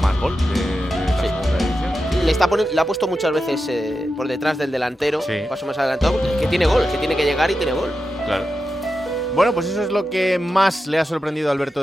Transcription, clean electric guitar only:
0, 0, Header, 1, 2, 480
1, 0, Start_track
1, 0, Key_signature, 2, "minor"
1, 0, Tempo, 521739
1, 29, Time_signature, 4, 2, 24, 8
1, 2909, Tempo, 543478
1, 3869, Tempo, 575264
1, 4829, Tempo, 621762
1, 5789, Tempo, 650759
1, 9580, End_track
2, 0, Start_track
2, 0, Title_t, "Clean electric guitar"
2, 0, Program_c, 0, 27
2, 836, Note_on_c, 0, 78, 83
2, 984, Note_off_c, 0, 78, 0
2, 1005, Note_on_c, 0, 76, 85
2, 1309, Note_off_c, 0, 76, 0
2, 1322, Note_on_c, 0, 74, 84
2, 1467, Note_off_c, 0, 74, 0
2, 1476, Note_on_c, 0, 78, 80
2, 1775, Note_off_c, 0, 78, 0
2, 1778, Note_on_c, 0, 76, 91
2, 1937, Note_on_c, 0, 66, 93
2, 2095, Note_off_c, 0, 66, 0
2, 2095, Note_on_c, 0, 69, 95
2, 2248, Note_off_c, 0, 76, 0
2, 2254, Note_off_c, 0, 69, 0
2, 2279, Note_on_c, 0, 71, 108
2, 2898, Note_off_c, 0, 71, 0
2, 2908, Note_on_c, 0, 69, 91
2, 3061, Note_off_c, 0, 69, 0
2, 3072, Note_on_c, 0, 64, 91
2, 3222, Note_off_c, 0, 64, 0
2, 3222, Note_on_c, 0, 62, 93
2, 4153, Note_off_c, 0, 62, 0
2, 4658, Note_on_c, 0, 74, 92
2, 5277, Note_off_c, 0, 74, 0
2, 5309, Note_on_c, 0, 72, 101
2, 5623, Note_off_c, 0, 72, 0
2, 6122, Note_on_c, 0, 69, 90
2, 6426, Note_off_c, 0, 69, 0
2, 6452, Note_on_c, 0, 71, 79
2, 6596, Note_off_c, 0, 71, 0
2, 6600, Note_on_c, 0, 74, 82
2, 6905, Note_off_c, 0, 74, 0
2, 6931, Note_on_c, 0, 76, 81
2, 7068, Note_off_c, 0, 76, 0
2, 7071, Note_on_c, 0, 74, 81
2, 7381, Note_off_c, 0, 74, 0
2, 7405, Note_on_c, 0, 76, 75
2, 7553, Note_off_c, 0, 76, 0
2, 7572, Note_on_c, 0, 71, 92
2, 9580, Note_off_c, 0, 71, 0
2, 9580, End_track
0, 0, End_of_file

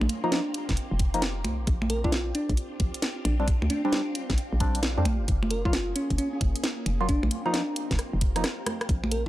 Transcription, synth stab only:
0, 0, Header, 1, 2, 480
1, 0, Start_track
1, 0, Key_signature, -2, "major"
1, 0, Tempo, 451128
1, 1780, Time_signature, 4, 2, 24, 8
1, 9881, End_track
2, 0, Start_track
2, 0, Title_t, "Synth stab"
2, 0, Program_c, 0, 62
2, 253, Note_on_c, 0, 58, 90
2, 254, Note_on_c, 0, 53, 98
2, 254, Note_on_c, 0, 63, 105
2, 430, Note_off_c, 0, 53, 0
2, 430, Note_off_c, 0, 58, 0
2, 430, Note_off_c, 0, 63, 0
2, 1214, Note_on_c, 0, 63, 100
2, 1215, Note_on_c, 0, 53, 85
2, 1215, Note_on_c, 0, 58, 79
2, 1299, Note_off_c, 0, 53, 0
2, 1299, Note_off_c, 0, 58, 0
2, 1299, Note_off_c, 0, 63, 0
2, 2174, Note_on_c, 0, 55, 76
2, 2174, Note_on_c, 0, 60, 72
2, 2174, Note_on_c, 0, 62, 88
2, 2259, Note_off_c, 0, 55, 0
2, 2259, Note_off_c, 0, 60, 0
2, 2259, Note_off_c, 0, 62, 0
2, 3614, Note_on_c, 0, 55, 94
2, 3614, Note_on_c, 0, 60, 85
2, 3614, Note_on_c, 0, 62, 102
2, 3699, Note_off_c, 0, 55, 0
2, 3699, Note_off_c, 0, 60, 0
2, 3699, Note_off_c, 0, 62, 0
2, 4095, Note_on_c, 0, 55, 101
2, 4095, Note_on_c, 0, 60, 90
2, 4095, Note_on_c, 0, 62, 109
2, 4271, Note_off_c, 0, 55, 0
2, 4271, Note_off_c, 0, 60, 0
2, 4271, Note_off_c, 0, 62, 0
2, 4900, Note_on_c, 0, 55, 87
2, 4901, Note_on_c, 0, 60, 80
2, 4901, Note_on_c, 0, 62, 94
2, 5105, Note_off_c, 0, 55, 0
2, 5105, Note_off_c, 0, 60, 0
2, 5105, Note_off_c, 0, 62, 0
2, 5296, Note_on_c, 0, 55, 82
2, 5296, Note_on_c, 0, 60, 75
2, 5296, Note_on_c, 0, 62, 91
2, 5380, Note_off_c, 0, 55, 0
2, 5380, Note_off_c, 0, 60, 0
2, 5380, Note_off_c, 0, 62, 0
2, 6016, Note_on_c, 0, 54, 78
2, 6016, Note_on_c, 0, 58, 69
2, 6016, Note_on_c, 0, 65, 83
2, 6100, Note_off_c, 0, 54, 0
2, 6100, Note_off_c, 0, 58, 0
2, 6100, Note_off_c, 0, 65, 0
2, 7455, Note_on_c, 0, 54, 91
2, 7455, Note_on_c, 0, 58, 81
2, 7455, Note_on_c, 0, 65, 102
2, 7529, Note_off_c, 0, 65, 0
2, 7530, Note_off_c, 0, 54, 0
2, 7530, Note_off_c, 0, 58, 0
2, 7934, Note_on_c, 0, 53, 100
2, 7934, Note_on_c, 0, 58, 89
2, 7934, Note_on_c, 0, 63, 112
2, 8110, Note_off_c, 0, 53, 0
2, 8111, Note_off_c, 0, 58, 0
2, 8111, Note_off_c, 0, 63, 0
2, 8895, Note_on_c, 0, 53, 90
2, 8895, Note_on_c, 0, 58, 79
2, 8895, Note_on_c, 0, 63, 98
2, 8979, Note_off_c, 0, 53, 0
2, 8979, Note_off_c, 0, 58, 0
2, 8979, Note_off_c, 0, 63, 0
2, 9881, End_track
0, 0, End_of_file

